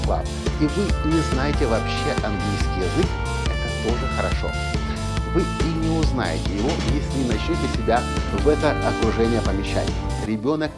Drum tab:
HH |x-o-x-o-x-o-x-o-|x-o-x-o-x-o-x-o-|x-o-x-o-x-o-x-o-|x-o-x-o-x-o-----|
SD |----o-------o---|----o-------o---|----o-------o---|----o-------oooo|
BD |o---o---o---o-o-|----o---o---o---|o---o---o---o---|o---o---o---o---|

HH |x-o-x-o-x-o-x-o-|x-o-x-o-x-o-x-o-|
SD |----o-------o---|----o-------o---|
BD |o---o---o---o-o-|----o---o---o---|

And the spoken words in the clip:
Club, и вы не знаете вообще английский язык, это тоже хорошо. Вы и не узнаете его, если начнете себя в это окружение помещать. Ребенок